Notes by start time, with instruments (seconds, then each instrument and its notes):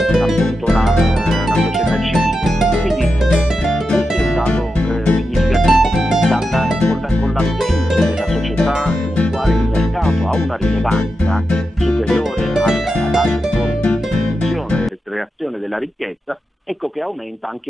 0.09 upright bass A1, steel-string acoustic guitar E3 A3 C4 E4 A4
0.14 steel-string acoustic guitar B4
0.29 steel-string acoustic guitar E4
0.37 steel-string acoustic guitar E3 A3 C4 E4 A4
0.66 upright bass E1, steel-string acoustic guitar E3 A3 C4 E4 A4 E5
0.87 steel-string acoustic guitar F5
0.96 steel-string acoustic guitar E3 A3 C4 E4 A4 G5
1.16 steel-string acoustic guitar A5
1.25 upright bass A1, steel-string acoustic guitar E3 A3 C4 E4 A4
1.31 steel-string acoustic guitar B5
1.47 steel-string acoustic guitar A5
1.55 steel-string acoustic guitar E3 A3 C4 E4 A4 G5
1.74 steel-string acoustic guitar F5
1.83 upright bass E1, steel-string acoustic guitar E3 A3 C4 E4 A4
1.87 steel-string acoustic guitar E5
2.13 steel-string acoustic guitar E3 A3 C4 E4 A4 A5
2.33 steel-string acoustic guitar G5
2.43 upright bass E1, steel-string acoustic guitar E3 B3 D4 G#4 G#5
2.61 steel-string acoustic guitar F5
2.72 steel-string acoustic guitar E3 B3 D4 G#4 E5
2.90 steel-string acoustic guitar D#5
3.00 upright bass B1, steel-string acoustic guitar E3 B3 D4 G#4 D5
3.21 steel-string acoustic guitar C5
3.30 steel-string acoustic guitar E3 B3 D4 G#4 D5
3.50 steel-string acoustic guitar E5
3.58 upright bass D2, steel-string acoustic guitar D3 A3 D4 F4 A4
3.64 steel-string acoustic guitar F5
3.80 steel-string acoustic guitar A4
3.89 steel-string acoustic guitar D3 A3 D4 F4 A4
3.93 steel-string acoustic guitar D5
4.10 steel-string acoustic guitar E5
4.17 upright bass A1, steel-string acoustic guitar D3 A3 D4 F4 A4
4.45 steel-string acoustic guitar D3 A3 D4 F4 A4
4.75 upright bass A1, steel-string acoustic guitar E3 A3 C4 E4 A4
5.06 steel-string acoustic guitar E3 A3 C4 E4 A4
5.34 upright bass E1, steel-string acoustic guitar E3 A3 C4 E4 A4 C5
5.54 steel-string acoustic guitar F5
5.64 steel-string acoustic guitar E3 A3 C4 E4 A4
5.68 steel-string acoustic guitar A5
5.84 steel-string acoustic guitar F#5
5.92 upright bass A1, steel-string acoustic guitar E3 A3 C4 E4 A4 G5
6.11 steel-string acoustic guitar F5
6.22 steel-string acoustic guitar E3 A3 C4 E4 A4 G5
6.42 steel-string acoustic guitar G#5
6.51 upright bass E1, steel-string acoustic guitar E3 A3 C4 E4 A4 A5
6.71 steel-string acoustic guitar E5
6.80 steel-string acoustic guitar E3 A3 C4 E4 A4
7.09 upright bass A1, steel-string acoustic guitar E3 A3 C4 E4 A4
7.39 steel-string acoustic guitar E3 A3 C4 E4 A4
7.45 steel-string acoustic guitar A4
7.60 steel-string acoustic guitar B4
7.68 upright bass E2, steel-string acoustic guitar E3 A3 C4 E4 A4
7.90 steel-string acoustic guitar C5
7.97 steel-string acoustic guitar E3 A3 C4 E4 A4
8.02 steel-string acoustic guitar D5
8.17 steel-string acoustic guitar E5
8.27 upright bass A1, steel-string acoustic guitar E3 A3 C4 E4 A4
8.57 steel-string acoustic guitar E3 A3 C4 E4 A4 D5
8.75 steel-string acoustic guitar C5
8.86 upright bass E2, steel-string acoustic guitar E3 A3 C4 E4 A4
9.16 steel-string acoustic guitar E3 A3 C4 E4 A4
9.33 steel-string acoustic guitar A4
9.44 upright bass A1, steel-string acoustic guitar E3 A3 C4 E4 A4
9.74 steel-string acoustic guitar E3 A3 C4 E4 A4
10.02 upright bass E2, steel-string acoustic guitar E3 A3 C4 E4 A4
10.33 steel-string acoustic guitar E3 A3 C4 E4 A4
10.61 upright bass A1, steel-string acoustic guitar E3 A3 C4 E4 A4
10.91 steel-string acoustic guitar E3 A3 C4 E4 A4
11.19 upright bass E2, steel-string acoustic guitar E3 A3 C4 E4 A4
11.49 steel-string acoustic guitar E3 A3 C4 E4 A4
11.77 upright bass D2, steel-string acoustic guitar D3 A3 D4 F4 A4
12.07 steel-string acoustic guitar D3 A3 D4 F4 A4 B4
12.25 steel-string acoustic guitar C5
12.37 upright bass A1, steel-string acoustic guitar D3 A3 D4 F4 A4
12.56 steel-string acoustic guitar D5
12.65 steel-string acoustic guitar D3 A3 D4 F4 A4 E5
12.87 steel-string acoustic guitar F5
12.95 upright bass D2, steel-string acoustic guitar D3 A3 D4 F4 A4
13.14 steel-string acoustic guitar F5
13.24 steel-string acoustic guitar D3 A3 D4 F4 A4 E5
13.44 steel-string acoustic guitar D5
13.52 upright bass A1, steel-string acoustic guitar D3 A3 D4 F4 A4
13.83 steel-string acoustic guitar D3 A3 D4 F4 A4
14.03 steel-string acoustic guitar C5
14.11 upright bass A1, steel-string acoustic guitar E3 A3 C4 E4 A4
14.41 steel-string acoustic guitar E3 A3 C4 E4 A4
14.69 upright bass E1, steel-string acoustic guitar E3 A3 C4 E4 A4